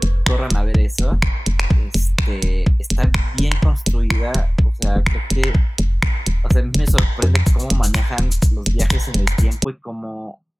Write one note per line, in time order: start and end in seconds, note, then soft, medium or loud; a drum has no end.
0.02 0.22 F1 medium
0.02 closed hi-hat medium
0.26 finger snap medium
0.26 kick loud
0.50 0.70 D#1 medium
0.50 closed hi-hat medium
0.74 kick loud
0.98 1.09 F1 medium
0.98 closed hi-hat medium
1.12 1.31 F1 medium
1.22 finger snap medium
1.22 kick loud
1.46 1.66 F1 medium
1.46 closed hi-hat medium
1.59 finger snap medium
1.59 closed hi-hat soft
1.70 kick loud
1.94 2.14 F1 medium
1.94 closed hi-hat medium
2.18 finger snap loud
2.18 kick loud
2.42 2.62 D#1 medium
2.42 closed hi-hat medium
2.66 kick loud
2.90 3.01 F1 medium
2.90 closed hi-hat medium
3.03 3.23 F1 medium
3.03 kick medium
3.14 finger snap medium
3.14 kick loud
3.38 3.58 F1 medium
3.38 closed hi-hat medium
3.52 finger snap medium
3.52 closed hi-hat soft
3.62 kick loud
3.86 4.06 F1 loud
3.86 closed hi-hat medium
4.10 finger snap loud
4.10 kick loud
4.34 4.54 D#1 medium
4.34 closed hi-hat medium
4.58 kick loud
4.82 4.93 F1 medium
4.82 closed hi-hat loud
4.96 5.15 F1 medium
5.06 finger snap medium
5.06 kick loud
5.30 5.50 F1 medium
5.30 closed hi-hat loud
5.44 finger snap medium
5.44 closed hi-hat soft
5.54 kick loud
5.78 5.98 F1 loud
5.78 closed hi-hat medium
6.02 finger snap medium
6.02 kick loud
6.26 6.46 D#1 medium
6.26 closed hi-hat medium
6.50 kick loud
6.74 6.85 F1 medium
6.74 closed hi-hat medium
6.88 7.07 F1 loud
6.88 kick medium
6.98 finger snap medium
6.98 kick loud
7.22 7.42 F2 medium
7.22 closed hi-hat medium
7.35 finger snap medium
7.35 closed hi-hat soft
7.46 kick loud
7.46 shaker soft
7.59 shaker soft
7.70 7.90 F1 loud
7.70 closed hi-hat medium
7.83 shaker soft
7.94 finger snap medium
7.94 kick loud
7.94 shaker medium
8.18 8.38 D#1 medium
8.18 closed hi-hat medium
8.31 shaker soft
8.42 kick loud
8.42 shaker soft
8.66 8.77 F1 medium
8.66 closed hi-hat medium
8.79 8.99 F1 medium
8.79 shaker soft
8.90 finger snap medium
8.90 kick loud
8.90 shaker medium
9.03 shaker soft
9.14 9.34 F1 medium
9.14 closed hi-hat medium
9.27 finger snap medium
9.27 closed hi-hat soft
9.27 shaker soft
9.38 kick loud
9.38 shaker medium
9.51 shaker soft